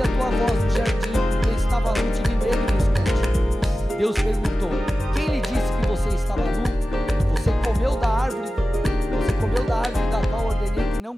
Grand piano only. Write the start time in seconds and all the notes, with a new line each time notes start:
0.04 G3 A#3 D4 D#4 A#4
0.31 G3 A#3 D4 D#4 A4
0.40 A#4
1.13 G#3 C4 D#4 F4 C5
1.96 G3 A#3 D4 D#4 A#4
2.51 G3 A#3 D4 D#4 A#4
3.06 G#3 A#3 D4 F4 A#4
3.14 D#4
3.62 D#5
3.90 F5
4.17 G5
4.43 G3 D4 D#4 A#4
4.71 G3 D4 D#4 A#4
5.00 C5
5.16 D5
5.27 F5
5.43 G5
5.54 F3 C4 D#4 G#4
6.36 D#3 A#3 D4 F4
6.45 G4
6.91 D#3 A#3 D4 G4
7.46 F3 A#3 D#4 G#4
8.30 A#4
8.58 D5
8.74 D#5
8.84 D#3 A#3 D4 G4
9.12 D#3 A#3 D4 F4
9.21 G4
9.94 F3 C4 D#4 G#4
10.77 D#3 A#3 D4 G4